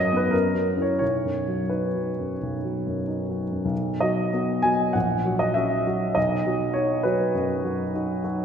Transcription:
grand piano
Already playing: F#2 F#3 D#5
0.12 B3 D#4
0.17 B4
0.31 F#2 A#4
0.55 F#3
0.77 C#4 E4
0.82 C#5
0.99 B1 C#5
1.25 F#2
1.48 F#3
1.70 D#4 B4
1.95 F#3
2.19 F#2
2.43 B1
2.65 F#3
2.87 F#2
3.08 D#4
3.29 F#3
3.51 F#2
3.65 B1
4.01 F#3 F#4 D#5
4.34 B3 F#4
4.62 F#3 F#4 G#5
4.93 A#1 F#5
5.25 F#3 F#4
5.39 D#5
5.54 C#4 F#4 E5
5.87 F#3 F#4
6.15 B1 D#5
6.47 F#3 F#4
6.74 D#4 F#4 C#5
7.03 F#3 F#4 B4
7.35 F#2
7.64 F#3 F#4
7.95 D#4 F#4
8.24 F#3 F#4

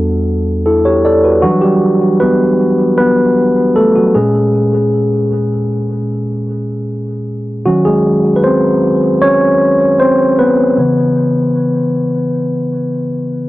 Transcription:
tine electric piano
Already playing: E2 G3 B3 D4 F#4 A4
0.66 E4 A4
0.85 G4 C#5
1.05 A4 D5
1.24 F#4 B4
1.42 E3 F#3 G3 D4 F#4
1.61 G3 G4
2.20 B3 B4
2.98 B3 B4
3.76 A3 A4
3.95 F#3 F#4
4.15 A#2 G#3 C#4 G#4
7.66 D#3 F#3 C#4 F#4
7.85 G#3 G#4
8.36 B4
8.44 C4 C5
9.22 C#4 C#5
10.00 C4 C5
10.39 B3 B4
10.78 C#3 E3 B3

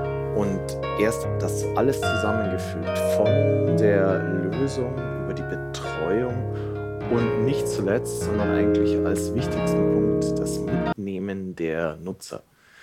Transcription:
harp
Already playing: C#2 G#4 C#5 F5
0.04 A#4
0.44 C5
0.83 A#4 C#5
1.23 G#2
1.63 A#4
2.02 F#2 F5
2.44 F#3
2.82 C4 A#4
2.87 D#5
3.25 G#2 D5
3.67 E3
4.09 C4 F#4
4.52 C#2 C#5
4.97 F4
5.40 F#4
5.84 F4 A#4 C#5 F5
6.29 G#2
6.75 F4
7.00 A#1
7.05 G#3
7.09 C4
7.14 F4
7.18 G#4 A#4 C#5
8.21 F2
8.25 G#3
8.30 C4
8.34 D#4
8.38 F4 G#4 C5
9.38 C#2
9.42 F3
9.47 A#3
9.52 D#4
9.56 G#4 A#4 C#5
10.67 C#2
10.72 F3
10.76 A#3
10.81 D#4
10.86 D#5 F5 A#5

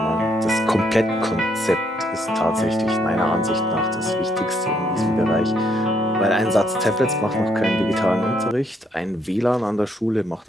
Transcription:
clean electric guitar
Already playing: A3 C4 E4 B4
0.20 A2
0.49 B4
0.79 E4
1.09 C4
1.39 B4
1.68 C4
1.99 E4
2.28 A3
2.58 A2
2.88 F#4
3.18 B3
3.48 F#3
3.77 F#4
4.06 F#3
4.37 B3
4.66 D3
4.96 A2
5.26 F#4
5.56 B3
5.86 F#3
6.15 F#4
6.45 F#3
6.75 B3
7.04 D3
7.34 A2
7.64 B4
7.93 E4
8.23 C4

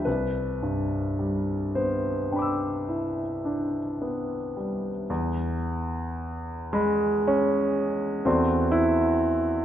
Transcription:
grand piano
0.05 C2 B4
0.63 G2
1.19 G3
1.75 B3 C5
2.32 D4 G5 B5
2.39 D6 E6
2.89 E4
3.45 D4
4.02 B3
4.57 G3
5.10 E2
6.73 G#3 D#5 B5
7.27 C#4
8.25 E2 C4 F#4 A4 D5 C6
8.72 E4

